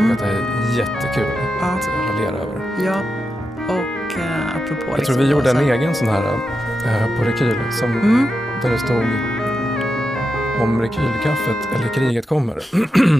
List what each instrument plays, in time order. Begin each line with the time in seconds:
Already playing: grand piano C2 C3 G#3, oboe D#4
0.00 grand piano A#2
0.17 grand piano G#3, oboe D#5
0.38 grand piano C3
0.57 grand piano G#3
0.77 grand piano C3
0.95 grand piano C#2, oboe C#5
1.16 grand piano G#4
1.35 grand piano G#3, oboe C5
1.56 grand piano G3
1.75 grand piano D#2, oboe C5
1.96 grand piano D#4
2.16 grand piano G#3
2.36 grand piano G3
2.56 grand piano G#3, oboe A#4
2.77 grand piano D#3
2.98 grand piano A#2
3.18 grand piano D#4
3.38 grand piano D#2
3.58 grand piano D#4, oboe G4
3.76 grand piano A#3, oboe G#4
3.95 grand piano G#3, oboe G4
4.15 grand piano G#1, oboe F4
4.35 grand piano D#4
4.55 grand piano C4, oboe D#4
4.77 grand piano A#3
4.97 grand piano C4, oboe D#5
5.16 grand piano D#3
5.36 grand piano D#2
5.54 grand piano D#4
5.73 grand piano C4, oboe C#5
5.93 grand piano D#3
6.11 grand piano D#4, oboe C5
6.30 grand piano C4
6.47 grand piano A#1, oboe A#4
6.67 grand piano A#3
6.85 grand piano G3
7.04 grand piano F3
7.22 grand piano A#3, oboe G#4
7.41 grand piano G3
7.58 grand piano A#2, oboe G4
7.77 grand piano A#3
7.94 grand piano G3, oboe F4
8.12 grand piano A#2
8.30 grand piano A#3, oboe G4
8.48 grand piano G3
8.65 grand piano C2, oboe F4
8.84 grand piano G#3
9.01 grand piano C3, oboe D#4
9.21 grand piano A#2
9.39 grand piano G#3, oboe D#5
9.59 grand piano C3
9.77 grand piano G#3, oboe C#5
9.96 grand piano C3
10.15 grand piano C#2, oboe C5
10.34 grand piano G#4
10.54 grand piano G#3
10.75 grand piano G3
10.96 grand piano D#2, oboe C5
11.19 grand piano D#4
11.39 grand piano G#3
11.61 grand piano G3
11.82 grand piano G#3, oboe A#4
12.04 grand piano D#3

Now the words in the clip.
tycker att det är jättekul Ja. att eh, raljera över. Ja, och eh, apropå... Jag liksom tror vi gjorde en egen sån här eh, på Rekyl som, Mm, där det stod om rekylkaffet eller kriget kommer.